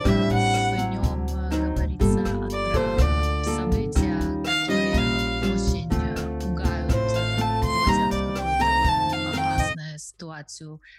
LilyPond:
<<
  \new Staff \with { instrumentName = "Violin" } { \time 4/4 \key g \minor \tempo 4 = 123 e''8 fis''4 r2 r8 | r4 d''8 c''8 d''4 r4 | r4 f''8 ees''8 f''4 r4 | r2 c''8 f''8 a''8 c'''8 |
bes''8 d''8 g''8 bes''8 a''8 f''8 g''8 ees''8 | }
  \new Staff \with { instrumentName = "Nylon-string guitar" } { \time 4/4 \key g \minor << { <g c' d'>4. <fis c'>4. <fis c' ees'>8 r8 | <bes f' a'>4. <bes f' a'>4. <bes f' a'>8 r8 | <g des' f'>4 r8 <g des' f'>4. <g des' f'>8 r8 | <a c' f'>4. <a c' f'>4. <a c' f'>4 |
<g bes ees'>4 r8 <ees a c'>4. <ees a c'>8 r8 | } \\ { a,2 d2 | g2 d2 | ees2 bes,2 | d2 a,2 |
c2 f,2 | } >> }
  \new Staff \with { instrumentName = "Upright bass" } { \clef bass \time 4/4 \key g \minor a,,16 r16 a,,4. d,4. d,16 r16 | g,,16 r16 g,,4. d,4. g,,16 r16 | ees,16 r16 ees,4. bes,,4. ees,16 r16 | d,16 r16 d,4. a,,4. d,16 r16 |
c,16 r16 c,4. f,4. f,16 r16 | }
  \new DrumStaff \with { instrumentName = "Drums" } \drummode { \time 4/4 <hh bd ss>8 hh8 <hh ss>8 hh8 <hh bd>8 hh8 <hh ss>8 <hh bd>8 | <hh bd>8 <hh ss>8 hh8 <hh bd>8 <hh bd ss>8 hh8 hh8 <hh bd>8 | <hh bd ss>8 hh8 <hh ss>8 hh8 <hh bd>8 hh8 <hh ss>8 <hh bd>8 | <hh bd>8 <hh ss>8 hh8 <hh bd>8 <hh bd ss>8 hh8 hh8 <hh bd>8 |
<hh bd ss>8 hh8 <hh ss>8 hh8 <hh bd>8 hh8 <hh ss>8 <hh bd>8 | }
>>